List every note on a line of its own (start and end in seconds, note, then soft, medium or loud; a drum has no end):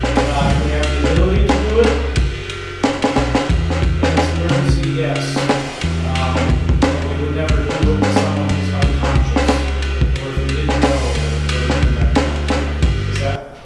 0.00 0.48 B1 medium
0.00 snare soft
0.15 snare medium
0.15 open hi-hat medium
0.50 2.18 C#2 medium
0.50 ride medium
0.83 ride medium
1.04 snare soft
1.16 kick medium
1.16 ride medium
1.36 kick loud
1.49 snare loud
1.49 ride medium
1.69 ride soft
1.84 snare soft
1.84 ride medium
2.16 3.14 F#1 medium
2.16 kick loud
2.16 ride medium
2.50 ride medium
2.83 snare medium
2.83 ride medium
3.02 snare loud
3.02 ride medium
3.16 3.34 B1 medium
3.16 snare loud
3.16 ride medium
3.35 snare medium
3.35 ride medium
3.49 4.47 E2 medium
3.49 kick loud
3.49 ride medium
3.70 snare soft
3.82 kick medium
3.82 ride medium
4.03 snare medium
4.17 snare loud
4.17 ride medium
4.36 ride soft
4.49 5.66 C#3 medium
4.49 snare soft
4.49 ride medium
4.69 kick medium
4.83 ride medium
5.15 ride medium
5.36 snare soft
5.49 snare loud
5.49 open hi-hat medium
5.81 7.66 E2 medium
5.81 ride medium
6.15 ride medium
6.35 snare soft
6.49 kick medium
6.49 ride medium
6.69 kick loud
6.82 snare loud
6.82 ride medium
7.02 ride soft
7.49 kick medium
7.49 ride medium
7.69 snare soft
7.83 8.47 G2 medium
7.83 kick medium
7.83 ride medium
8.02 snare medium
8.16 snare loud
8.16 ride medium
8.36 ride soft
8.49 8.80 F#2 medium
8.49 ride medium
8.82 10.14 C#2 medium
8.82 kick loud
8.82 ride medium
9.03 snare soft
9.15 kick medium
9.15 ride medium
9.36 snare medium
9.48 snare loud
9.48 ride medium
9.68 ride soft
9.82 ride medium
10.01 kick medium
10.16 ride medium
10.37 11.14 C#2 medium
10.49 ride medium
10.69 snare soft
10.82 snare loud
10.82 open hi-hat medium
11.15 12.85 D2 medium
11.15 ride medium
11.49 ride medium
11.70 snare soft
11.82 kick medium
11.82 ride medium
12.01 kick loud
12.15 snare loud
12.15 ride medium
12.36 ride soft
12.48 snare soft
12.48 ride medium
12.82 13.36 G1 loud
12.82 kick loud
12.82 ride medium
13.15 ride medium